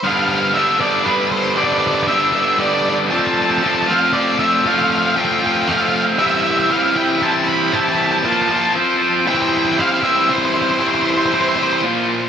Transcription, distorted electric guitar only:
\new Staff \with { instrumentName = "Distorted electric guitar" } { \time 3/4 \key c \major \tempo 4 = 117 <g, d g b d'>4 <g, d g b d'>8 <g, d g b d'>8 <g, d g b d'>4 | <g, d g b d'>4 <g, d g b d'>8 <g, d g b d'>8 <g, d g b d'>4 | <f a c' f'>4 <f a c' f'>8 <f a c' f'>8 <f a c' f'>4 | <f a c' f'>4 <f a c' f'>8 <f a c' f'>8 <f a c' f'>4 |
<e g c' e'>4 <e g c' e'>8 <e g c' e'>8 <e g c' e'>4 | <e g c' e'>4 <bes, f bes f'>8 <bes, f bes f'>8 <f c' f' c''>4 | <e g c' e' c''>4 <e g c' e' c''>8 <e g c' e' c''>8 <e g c' e' c''>4 | <e g c' e' c''>4 <e g c' e' c''>8 <e g c' e' c''>8 <bes, f bes f'>4 | }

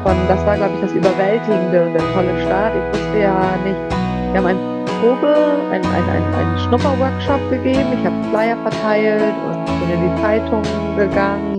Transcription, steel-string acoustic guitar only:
\new Staff \with { instrumentName = "Steel-string acoustic guitar" } { \time 4/4 \key b \mixolydian \tempo 4 = 62 <e b e' gis'>8 <b e' gis'>8 <e b e' gis'>8 <b e' gis'>8 <e b e' gis'>8 <b e' gis'>8 <e b e' gis'>8 <b e' gis'>8 | <b, fis b dis' b'>8 <b dis' b'>8 <fis b dis' b'>8 <b dis' b'>8 <b, fis b dis' b'>8 <b dis' b'>8 <fis b dis' b'>8 <b dis' b'>8 | <a, e a cis' e' a'>8 <a cis' e' a'>8 <a cis' e' a'>8 <a cis' e' a'>8 <a, e a cis' e' a'>8 <a cis' e' a'>8 <a cis' e' a'>8 <a cis' e' a'>8 | }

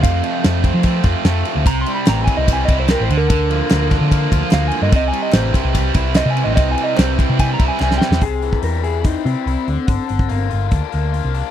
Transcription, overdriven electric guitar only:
\new Staff \with { instrumentName = "Overdriven electric guitar" } { \clef bass \time 4/4 \key c \mixolydian \tempo 4 = 147 <f, f a f'>8 a8 f8 c'8 a8 f'8 a8 f8 | c8 g8 e8 c'8 g8 e'8 g8 d8 | d8 bes8 d8 d'8 bes8 f'8 bes8 d8 | c8 g8 e8 c'8 g8 e'8 g8 e8 |
c8 g8 e8 c'8 g8 e'8 g8 e8 | c8 e8 g8 e'8 c'8 g8 e'8 d8 | d8 d8 bes8 f'8 d'8 bes8 f'8 d'8 | }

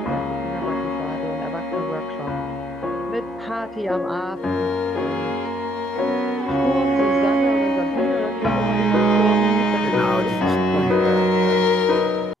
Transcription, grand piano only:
\new Staff \with { instrumentName = "Grand piano" } { \time 4/4 \key fis \major \tempo 4 = 60 cis,8 <fis cis' cis''>4 <fis cis' cis''>8 cis,8 <eis cis' cis''>4 <eis cis' cis''>8 | fis,8 <fis cis' cis''>4 <fis cis' cis''>8 cis,8 <fis cis' cis''>4 <fis cis' cis''>8 | b,,8 <fis dis' b'>4 <fis dis' b'>8 fis,8 <fis dis' b'>4 <fis dis' b'>8 | }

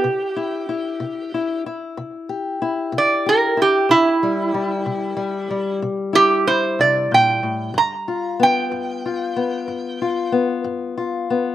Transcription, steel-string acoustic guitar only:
\new Staff \with { instrumentName = "Steel-string acoustic guitar" } { \time 12/8 \key c \major \tempo 4. = 62 << { r8 e'8 e'4 e'8 e'4 g'8 e'4 g'8 e'8 | r8 g8 g4 g8 g4 e'8 e'2 | r8 f'8 b4 f'8 b4 f'8 b4 f'8 b8 | } \\ { c4 r8 c4 r8 c4 r8 c4 r8 | c4 r8 c4 r8 c4 r8 c8 bes,8 a,8 | g,4 r8 g,4 r8 g,4 r8 g,4 r8 | } >> }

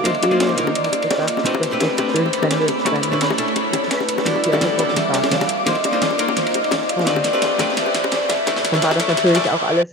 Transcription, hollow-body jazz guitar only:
\new Staff \with { instrumentName = "Hollow-body jazz guitar" } { \time 4/4 \key b \phrygian \tempo 4 = 171 <bes d' ees' f' c''>16 r8 <bes d' ees' f' c''>8. <bes d' ees' f' bes'>8 r2 | <a c' d' g' b'>8. <a c' d' g' b'>8. <a c' d' g' b'>8 r2 | <a cis' d' e' b'>16 r8 <a cis' d' e' b'>8. <a cis' d' e' a'>8 r2 | <g d' e' fis' a'>8. <g d' e' fis' a'>8. <g d' e' fis' a'>8 r2 |
<bes d' ees' f' c''>16 r8 <bes d' ees' f' c''>8. <bes d' ees' f' bes'>8 r2 | <a c' d' g' b'>8. <a c' d' g' b'>8. <a c' d' g' b'>8 r2 | <a cis' d' e' b'>16 r8 <a cis' d' e' b'>8. <a cis' d' e' a'>8 r8 <a cis' d' e' d''>8 r4 | }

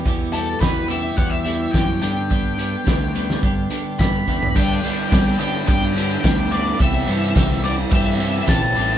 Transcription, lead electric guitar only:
\new Staff \with { instrumentName = "Lead electric guitar" } { \time 4/4 \key g \major \tempo 4 = 107 r8 a'8 b'8 e''8 fis''16 e''8. g''8 g''8~ | g''2. b''4 | g''4. g''8 g''4. d''8 | e''4. d''8 e''4 a''4 | }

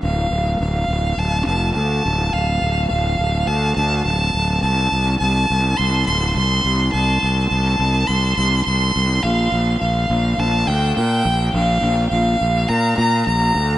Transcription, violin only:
\new Staff \with { instrumentName = "Violin" } { \time 4/4 \key d \minor \tempo 4 = 104 f''4 f''4 a''8 a''8 a''4 | f''4 f''4 a''8 a''8 a''4 | a''4 a''4 c'''8 c'''8 c'''4 | a''4 a''4 c'''8 c'''8 c'''4 |
f''4 f''4 a''8 g''8 g''4 | f''4 f''4 bes''8 bes''8 bes''4 | }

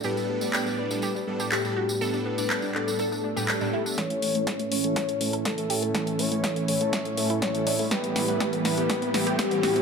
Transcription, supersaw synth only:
\new Staff \with { instrumentName = "Supersaw synth" } { \time 4/4 \key a \mixolydian \tempo 4 = 122 <a, g b d' a'>8. <a, g b d' d''>4 <a, g b d' a'>16 r8 <a, g b d' a'>8. <a, g b d' a'>16 r8 | <a, g b d' a'>8. <a, g b d' d''>4 <a, g b d' a'>16 r8. <a, g b d' b'>16 r16 <a, g b d' a'>16 r8 | <e a cis' a'>8. <e a cis' cis''>4 <e a cis' a'>16 r8 <e a cis' a'>8. <e a cis' a'>16 r8 | <e a cis' a'>8. <e a cis' cis''>4 <e a cis' a'>16 r8 <e a cis' a'>8. <e a cis' a'>16 r8 |
<e g b g'>8. <e g b b'>4 <e g b g'>16 r8 <e g b g'>8. <e g b g'>16 r8 | }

